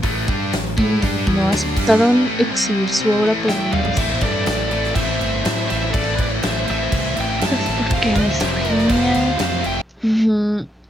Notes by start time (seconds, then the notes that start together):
0.03 A1 A2 E3 A3, kick, open hi-hat
0.28 G2 G3 D4 G4, kick
0.53 A1 A2 E3, snare, open hi-hat
0.78 A2 A3 E4 A4, kick
1.02 G2 G3 D4 G4, kick, open hi-hat
1.27 E2 E3 B3 E4, kick
1.52 D2 D3 A3 D4, snare, open hi-hat
1.66 snare
1.76 G2 G3 D4 G4, kick, crash
2.25 A2 E3 A3
2.50 C3 G3 C4
2.99 C3 G3 C4
3.23 A2 E3 A3
3.49 E5 G5, snare
3.72 G2 D3 G3 D5 F5, mid tom
3.85 floor tom
3.97 A1 A2 E3 A3 C4 E4 E5, kick, crash
4.01 C5
4.21 G2 A2 E3 A3 C4 E4 A4 D5, kick, crash
4.46 A1 A2 E3 A3 C4 E4, snare, crash
4.70 A2 E3 A3 C4 E4, crash
4.84 snare
4.94 A1 A2 E3 A3 C4 E4 C5 E5, kick, crash
5.19 G1 A2 E3 A3 C4 E4, crash
5.43 A2 E3 A3 C4 E4 C5 E5, snare, crash
5.67 A1 A2 E3 A3 C4 E4 C5 E5, snare, crash
5.91 A2 E3 A3 C4 E4 A4 D5, kick, crash
5.95 A1
6.16 A2 E3 A3 C4 E4 B4, kick, crash
6.21 D5
6.41 A1 A2 E3 A3 C4 E4 C5, snare, crash
6.45 E5
6.66 A1 A2 E3 A3 C4 E4 C5, crash
6.71 E5
6.91 C2 A2 E3 A3 C4 E4, kick, crash
7.15 A1 A2 E3 A3 C4 E4 E5, crash
7.20 G5
7.40 A2 E3 A3 C4 E4 E5, snare, crash
7.44 G2 A5
7.65 A1 A2 E3 A3 C4 E4, snare, crash
7.90 F1 F2 C3 F3 A3 C4 F4 C5 F5, kick, crash
8.14 D2 F3 A3 C4 F4 C5, kick, crash
8.19 E5
8.39 F1 F3 A3 C4 F4, snare, crash
8.64 F2 C3 F3 A3 C4 F4 A#4, crash
8.74 D5
8.78 snare
8.88 F1 F3 A3 C4 F4 C5, kick, crash
8.92 F5
9.13 D2 F3 A3 C4 F4, crash
9.37 F2 F3 A3 C4 F4 C5 F5, snare, crash
9.62 F1 F3 A3 C4 F4 E5, crash
9.66 G5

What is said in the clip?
y no aceptaron exhibir su obra por alguna razón. Pues porque misoginia.